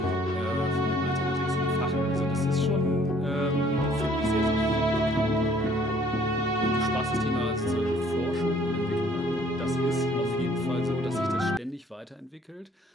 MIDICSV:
0, 0, Header, 1, 6, 480
1, 0, Start_track
1, 0, Tempo, 937500
1, 17, Time_signature, 4, 2, 24, 8
1, 2897, Tempo, 967742
1, 3377, Tempo, 1003344
1, 5743, End_track
2, 0, Start_track
2, 0, Title_t, "Oboe"
2, 0, Program_c, 0, 68
2, 5538, Note_on_c, 0, 76, 48
2, 5658, Note_on_c, 0, 79, 64
2, 5666, Note_off_c, 0, 76, 0
2, 5743, Note_off_c, 0, 79, 0
2, 5743, End_track
3, 0, Start_track
3, 0, Title_t, "Harp"
3, 0, Program_c, 1, 46
3, 0, Note_on_c, 1, 69, 29
3, 4, Note_on_c, 1, 42, 36
3, 130, Note_on_c, 1, 66, 29
3, 245, Note_off_c, 1, 69, 0
3, 251, Note_on_c, 1, 69, 36
3, 376, Note_on_c, 1, 61, 31
3, 489, Note_off_c, 1, 66, 0
3, 495, Note_on_c, 1, 66, 33
3, 613, Note_off_c, 1, 61, 0
3, 619, Note_on_c, 1, 61, 35
3, 736, Note_off_c, 1, 69, 0
3, 742, Note_on_c, 1, 69, 42
3, 856, Note_off_c, 1, 61, 0
3, 862, Note_on_c, 1, 61, 31
3, 984, Note_on_c, 1, 49, 38
3, 1099, Note_off_c, 1, 66, 0
3, 1106, Note_on_c, 1, 66, 37
3, 1218, Note_off_c, 1, 69, 0
3, 1224, Note_on_c, 1, 69, 38
3, 1338, Note_off_c, 1, 61, 0
3, 1345, Note_on_c, 1, 61, 33
3, 1457, Note_off_c, 1, 66, 0
3, 1463, Note_on_c, 1, 66, 39
3, 1568, Note_off_c, 1, 61, 0
3, 1574, Note_on_c, 1, 61, 36
3, 1691, Note_off_c, 1, 69, 0
3, 1697, Note_on_c, 1, 69, 41
3, 1807, Note_off_c, 1, 61, 0
3, 1813, Note_on_c, 1, 61, 36
3, 1931, Note_on_c, 1, 50, 42
3, 1949, Note_off_c, 1, 42, 0
3, 1953, Note_off_c, 1, 61, 0
3, 1955, Note_off_c, 1, 49, 0
3, 2045, Note_off_c, 1, 66, 0
3, 2051, Note_on_c, 1, 66, 39
3, 2163, Note_off_c, 1, 69, 0
3, 2169, Note_on_c, 1, 69, 41
3, 2286, Note_on_c, 1, 62, 38
3, 2402, Note_off_c, 1, 66, 0
3, 2408, Note_on_c, 1, 66, 37
3, 2524, Note_off_c, 1, 62, 0
3, 2530, Note_on_c, 1, 62, 39
3, 2647, Note_off_c, 1, 69, 0
3, 2653, Note_on_c, 1, 69, 43
3, 2767, Note_off_c, 1, 62, 0
3, 2773, Note_on_c, 1, 62, 36
3, 2892, Note_on_c, 1, 57, 38
3, 3004, Note_off_c, 1, 66, 0
3, 3010, Note_on_c, 1, 66, 38
3, 3123, Note_off_c, 1, 69, 0
3, 3129, Note_on_c, 1, 69, 38
3, 3244, Note_off_c, 1, 62, 0
3, 3250, Note_on_c, 1, 62, 33
3, 3370, Note_off_c, 1, 66, 0
3, 3376, Note_on_c, 1, 66, 34
3, 3486, Note_off_c, 1, 62, 0
3, 3492, Note_on_c, 1, 62, 34
3, 3608, Note_off_c, 1, 69, 0
3, 3613, Note_on_c, 1, 69, 32
3, 3732, Note_off_c, 1, 62, 0
3, 3738, Note_on_c, 1, 62, 31
3, 3858, Note_on_c, 1, 53, 38
3, 3877, Note_off_c, 1, 50, 0
3, 3878, Note_off_c, 1, 57, 0
3, 3878, Note_off_c, 1, 69, 0
3, 3880, Note_off_c, 1, 62, 0
3, 3880, Note_off_c, 1, 66, 0
3, 3982, Note_on_c, 1, 65, 29
3, 4100, Note_on_c, 1, 72, 31
3, 4214, Note_off_c, 1, 65, 0
3, 4219, Note_on_c, 1, 65, 30
3, 4342, Note_on_c, 1, 60, 27
3, 4454, Note_off_c, 1, 65, 0
3, 4460, Note_on_c, 1, 65, 30
3, 4572, Note_off_c, 1, 72, 0
3, 4578, Note_on_c, 1, 72, 31
3, 4689, Note_off_c, 1, 65, 0
3, 4695, Note_on_c, 1, 65, 25
3, 4806, Note_off_c, 1, 60, 0
3, 4812, Note_on_c, 1, 60, 29
3, 4924, Note_off_c, 1, 65, 0
3, 4930, Note_on_c, 1, 65, 27
3, 5042, Note_off_c, 1, 72, 0
3, 5048, Note_on_c, 1, 72, 31
3, 5161, Note_off_c, 1, 65, 0
3, 5167, Note_on_c, 1, 65, 27
3, 5282, Note_off_c, 1, 60, 0
3, 5287, Note_on_c, 1, 60, 30
3, 5402, Note_off_c, 1, 65, 0
3, 5408, Note_on_c, 1, 65, 27
3, 5523, Note_off_c, 1, 72, 0
3, 5529, Note_on_c, 1, 72, 27
3, 5645, Note_off_c, 1, 65, 0
3, 5650, Note_on_c, 1, 65, 30
3, 5724, Note_off_c, 1, 53, 0
3, 5743, Note_off_c, 1, 60, 0
3, 5743, Note_off_c, 1, 65, 0
3, 5743, Note_off_c, 1, 72, 0
3, 5743, End_track
4, 0, Start_track
4, 0, Title_t, "Viola section"
4, 0, Program_c, 2, 48
4, 11, Note_on_c, 2, 66, 61
4, 962, Note_off_c, 2, 66, 0
4, 982, Note_on_c, 2, 61, 55
4, 1463, Note_off_c, 2, 61, 0
4, 1699, Note_on_c, 2, 61, 61
4, 1919, Note_off_c, 2, 61, 0
4, 1933, Note_on_c, 2, 64, 74
4, 2891, Note_on_c, 2, 66, 63
4, 2894, Note_off_c, 2, 64, 0
4, 3857, Note_on_c, 2, 68, 57
4, 3858, Note_off_c, 2, 66, 0
4, 5517, Note_off_c, 2, 68, 0
4, 5532, Note_on_c, 2, 64, 40
4, 5647, Note_off_c, 2, 64, 0
4, 5652, Note_on_c, 2, 67, 52
4, 5743, Note_off_c, 2, 67, 0
4, 5743, End_track
5, 0, Start_track
5, 0, Title_t, "Felt piano"
5, 0, Program_c, 3, 0
5, 0, Control_c, 3, 64, 127
5, 16, Note_on_c, 3, 42, 37
5, 27, Control_c, 3, 64, 0
5, 122, Control_c, 3, 64, 127
5, 135, Note_on_c, 3, 66, 27
5, 264, Note_on_c, 3, 49, 28
5, 330, Note_off_c, 3, 66, 0
5, 377, Note_on_c, 3, 57, 32
5, 454, Note_off_c, 3, 49, 0
5, 493, Note_on_c, 3, 49, 34
5, 572, Note_off_c, 3, 57, 0
5, 618, Note_on_c, 3, 66, 30
5, 690, Note_off_c, 3, 49, 0
5, 734, Note_on_c, 3, 49, 32
5, 813, Note_off_c, 3, 66, 0
5, 866, Note_on_c, 3, 57, 33
5, 932, Note_off_c, 3, 49, 0
5, 964, Note_off_c, 3, 42, 0
5, 991, Note_on_c, 3, 49, 33
5, 1059, Note_off_c, 3, 57, 0
5, 1104, Note_on_c, 3, 66, 33
5, 1181, Note_off_c, 3, 49, 0
5, 1221, Note_on_c, 3, 49, 38
5, 1297, Note_off_c, 3, 66, 0
5, 1342, Note_on_c, 3, 57, 32
5, 1414, Note_off_c, 3, 49, 0
5, 1457, Note_on_c, 3, 49, 39
5, 1533, Note_off_c, 3, 57, 0
5, 1583, Note_on_c, 3, 66, 40
5, 1649, Note_off_c, 3, 49, 0
5, 1694, Note_on_c, 3, 49, 39
5, 1771, Note_off_c, 3, 66, 0
5, 1814, Note_on_c, 3, 57, 37
5, 1886, Note_off_c, 3, 49, 0
5, 1932, Note_on_c, 3, 38, 49
5, 1934, Note_off_c, 3, 57, 0
5, 1945, Control_c, 3, 64, 0
5, 2024, Control_c, 3, 64, 127
5, 2048, Note_on_c, 3, 66, 34
5, 2170, Note_on_c, 3, 45, 35
5, 2242, Note_off_c, 3, 66, 0
5, 2284, Note_on_c, 3, 57, 38
5, 2363, Note_off_c, 3, 45, 0
5, 2403, Note_on_c, 3, 45, 37
5, 2481, Note_off_c, 3, 57, 0
5, 2525, Note_on_c, 3, 66, 36
5, 2601, Note_off_c, 3, 45, 0
5, 2647, Note_on_c, 3, 45, 38
5, 2722, Note_off_c, 3, 66, 0
5, 2773, Note_on_c, 3, 57, 32
5, 2844, Note_off_c, 3, 45, 0
5, 2873, Note_off_c, 3, 38, 0
5, 2887, Note_on_c, 3, 45, 34
5, 2966, Note_off_c, 3, 57, 0
5, 3015, Note_on_c, 3, 66, 38
5, 3081, Note_off_c, 3, 45, 0
5, 3132, Note_on_c, 3, 45, 34
5, 3205, Note_off_c, 3, 66, 0
5, 3254, Note_on_c, 3, 57, 30
5, 3326, Note_off_c, 3, 45, 0
5, 3379, Note_on_c, 3, 45, 36
5, 3448, Note_off_c, 3, 57, 0
5, 3498, Note_on_c, 3, 66, 30
5, 3569, Note_off_c, 3, 45, 0
5, 3623, Note_on_c, 3, 45, 30
5, 3690, Note_off_c, 3, 66, 0
5, 3743, Note_on_c, 3, 57, 30
5, 3814, Note_off_c, 3, 45, 0
5, 3862, Note_off_c, 3, 57, 0
5, 3869, Control_c, 3, 64, 0
5, 3870, Note_on_c, 3, 41, 40
5, 3954, Control_c, 3, 64, 127
5, 3988, Note_on_c, 3, 65, 27
5, 4103, Note_on_c, 3, 48, 30
5, 4180, Note_off_c, 3, 65, 0
5, 4228, Note_on_c, 3, 53, 29
5, 4297, Note_off_c, 3, 48, 0
5, 4350, Note_on_c, 3, 48, 26
5, 4418, Note_off_c, 3, 53, 0
5, 4469, Note_on_c, 3, 65, 26
5, 4538, Note_off_c, 3, 48, 0
5, 4582, Note_on_c, 3, 48, 29
5, 4656, Note_off_c, 3, 65, 0
5, 4695, Note_on_c, 3, 53, 23
5, 4772, Note_off_c, 3, 48, 0
5, 4806, Note_off_c, 3, 41, 0
5, 4814, Note_on_c, 3, 48, 29
5, 4888, Note_off_c, 3, 53, 0
5, 4936, Note_on_c, 3, 65, 26
5, 5007, Note_off_c, 3, 48, 0
5, 5050, Note_on_c, 3, 48, 28
5, 5128, Note_off_c, 3, 65, 0
5, 5176, Note_on_c, 3, 53, 26
5, 5245, Note_off_c, 3, 48, 0
5, 5297, Note_on_c, 3, 48, 28
5, 5368, Note_off_c, 3, 53, 0
5, 5418, Note_on_c, 3, 65, 29
5, 5490, Note_off_c, 3, 48, 0
5, 5546, Note_on_c, 3, 48, 27
5, 5611, Note_off_c, 3, 65, 0
5, 5660, Note_on_c, 3, 53, 27
5, 5733, Note_off_c, 3, 48, 0
5, 5743, Note_off_c, 3, 53, 0
5, 5743, End_track
6, 0, Start_track
6, 0, Title_t, "Cello section"
6, 0, Program_c, 4, 48
6, 13, Note_on_c, 4, 42, 37
6, 1932, Note_on_c, 4, 38, 52
6, 1934, Note_off_c, 4, 42, 0
6, 3354, Note_off_c, 4, 38, 0
6, 3375, Note_on_c, 4, 38, 43
6, 3850, Note_off_c, 4, 38, 0
6, 3863, Note_on_c, 4, 41, 38
6, 4290, Note_off_c, 4, 41, 0
6, 4339, Note_on_c, 4, 44, 42
6, 4563, Note_off_c, 4, 44, 0
6, 4579, Note_on_c, 4, 41, 37
6, 4817, Note_on_c, 4, 48, 43
6, 4818, Note_off_c, 4, 41, 0
6, 5056, Note_off_c, 4, 48, 0
6, 5057, Note_on_c, 4, 46, 43
6, 5297, Note_off_c, 4, 46, 0
6, 5297, Note_on_c, 4, 48, 43
6, 5538, Note_off_c, 4, 48, 0
6, 5539, Note_on_c, 4, 44, 39
6, 5743, Note_off_c, 4, 44, 0
6, 5743, End_track
0, 0, End_of_file